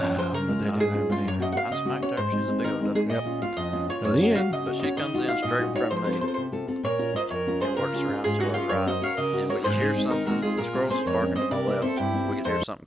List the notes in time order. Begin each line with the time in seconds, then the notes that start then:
Already playing: F2 C#5
0.01 F3 A#3 C#4
0.17 F3 A#3 C#4 C5
0.32 C#3 A#4
0.48 G#3 C#4 F4
0.63 G#3 C#4 F4
0.78 G#2 G#4
0.94 G#3 C#4 F4
1.09 G#3 C#4 F4
1.24 F#2 C#5
1.39 A#3 C#4 F#4 D#5
1.52 A#3 C#4 F#4 F#5
1.57 F5
1.70 C#3 D#5
1.85 A#3 C#4 F#4
2.02 A#3 C#4 F#4 C#5
2.17 G#2 C5
2.31 G#3 C4 D#4
2.48 G#3 C4 D#4
2.64 D#3 A#4
2.80 G#3 C4 D#4
2.94 G#3 C4 D#4 G#4
3.10 A#2 D#5
3.25 A#3 C#4 F4
3.42 A#3 C#4 F4 F5
3.57 F2 D#5
3.72 A#3 C#4 F4
3.88 A#3 C#4 F4 C#5
4.04 F#2 C#5
4.20 A#3 C#4 F#4
4.35 A#3 C#4 F#4 F5
4.51 C#3 D#5
4.65 A#3 C#4 F#4
4.80 A#3 C#4 F#4 C#5 D#5
4.97 D#3 D#5
5.14 D#4 F4 F#4
5.28 D#4 F4 F#4 F5
5.42 A#2 D#5
5.59 D#4 F4 F#4
5.74 D#4 F4 F#4 C#5
5.91 F3 C5
5.97 C5
6.04 C4 F4 A4 C5
6.13 C5
6.21 C4 F4 A4 C5
6.28 C5
6.34 C3 C5
6.52 C4 F4 A4
6.68 C4 F4 A4
6.83 A#2 A#4 C#5
6.99 C#4 F4 A#4
7.13 C#4 F4 A#4 C5 D#5
7.31 F2 A#4 C#5
7.47 C#4 F4 A#4
7.61 C#4 F4 G#4 A#4 C5
7.77 C#3 F4 A#4
7.93 C#4 F4 G#4
8.09 C#4 F4 G#4
8.24 G#2 F4 G#4
8.40 C#4 D#4 F4 F#4 G#4
8.49 D#4 F#4
8.54 C#4 F4 G#4
8.69 F#2 A#4 C#5
8.86 C#4 F#4 A#4 C5 D#5
9.02 C#4 F#4 A#4 C#5 F5
9.17 C#3 A#4 D#5
9.33 C#4 F#4 A#4
9.49 C#4 F#4 A#4 C#5
9.64 G#2 G#4 C5
9.81 G#3 C4 D#4
9.96 G#3 C4 D#4
10.10 D#3 D#4 A#4
10.27 G#3 C4 D#4 F#4 A#4
10.42 G#3 C4 D#4 F4 G#4
10.58 A#2 F4 A#4
10.74 A#3 C4 C#4
10.90 A#3 C4 C#4 G#4 C5
11.05 F2 A#4 C#5
11.21 A#3 C4 C#4
11.36 A#3 C4 C#4 C5 D#5
11.51 C3 A#4 D5
11.67 A#3 C4 E4
11.82 A#3 C4 E4 A4 C5
11.97 G2 E4 G4
12.13 A#3 C4 E4
12.29 A#3 C4 E4
12.45 F2 A4 C5